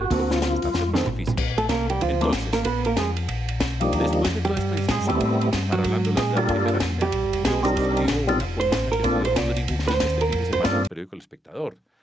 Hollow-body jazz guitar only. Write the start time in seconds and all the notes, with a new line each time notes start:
0.10 D3 A#3 C4 F#4
0.94 D#3 A3 C4
1.58 A3 A4
1.69 A#3 A#4
1.90 G3 G4
2.02 F3 F4
2.53 A#3 A#4
2.65 B3 B4
2.86 A#3 A#4
2.98 G#3 G#4
4.45 G3 G4
4.91 G#3 G#4
5.09 G3 G4
5.72 F#3 F#4
6.17 G#3 G#4
6.38 G3 G4
7.02 G3 G4
7.46 G#3 G#4
7.66 G3 G4
8.60 C5
8.92 A#4
9.25 C5
9.37 D5
9.88 C5
10.21 A#4
10.53 C5
10.66 D5